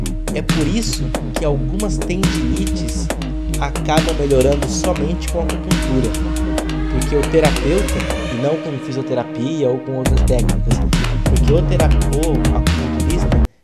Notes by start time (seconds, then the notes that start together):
Already playing: D#1 D#3 D#4
0.06 closed hi-hat
0.28 kick, closed hi-hat
0.49 snare, closed hi-hat
0.61 closed hi-hat
0.83 closed hi-hat
0.93 F#1, closed hi-hat
1.15 kick, closed hi-hat
1.36 F#1, kick, closed hi-hat
1.80 closed hi-hat
2.02 kick, closed hi-hat
2.23 A#1, snare, closed hi-hat
2.35 closed hi-hat
2.57 closed hi-hat
2.67 closed hi-hat
2.89 A#1, closed hi-hat
3.10 G#1, kick, closed hi-hat, riser
3.22 finger snap
3.54 closed hi-hat
3.75 finger snap, kick, closed hi-hat
3.97 snare, closed hi-hat
4.09 finger snap, closed hi-hat
4.31 closed hi-hat
4.41 B1, closed hi-hat
4.52 finger snap
4.62 kick, closed hi-hat
4.84 B1, kick, closed hi-hat
4.96 finger snap
5.28 closed hi-hat
5.49 finger snap, kick, closed hi-hat
5.71 G#1, snare, closed hi-hat
5.82 closed hi-hat
6.04 closed hi-hat
6.14 A#1, closed hi-hat
6.36 closed hi-hat
6.58 G#1, kick, closed hi-hat
6.69 finger snap
7.02 closed hi-hat
7.23 finger snap, kick, closed hi-hat
7.45 snare, closed hi-hat
7.56 finger snap, closed hi-hat
7.78 closed hi-hat
7.88 B1, closed hi-hat
8.00 finger snap
8.10 kick, closed hi-hat
10.05 D#1 D#3 D#4, kick, closed hi-hat, muted conga
10.17 finger snap
10.28 closed hi-hat
10.39 closed hi-hat
10.49 closed hi-hat, muted conga
10.71 finger snap, kick, closed hi-hat, low conga
10.82 muted conga
10.93 snare, closed hi-hat
11.04 finger snap
11.26 kick, closed hi-hat, muted conga, high conga
11.36 F#1, closed hi-hat, high conga
11.48 finger snap, low conga
11.58 muted conga
11.80 F#1, kick, closed hi-hat
11.91 finger snap
12.02 closed hi-hat, muted conga
12.13 closed hi-hat
12.23 closed hi-hat
12.35 muted conga
12.45 finger snap, kick, closed hi-hat, low conga
12.67 D#2, snare, closed hi-hat
12.78 muted conga
13.00 closed hi-hat, high conga
13.10 F1, closed hi-hat, muted conga, high conga
13.22 low conga
13.32 kick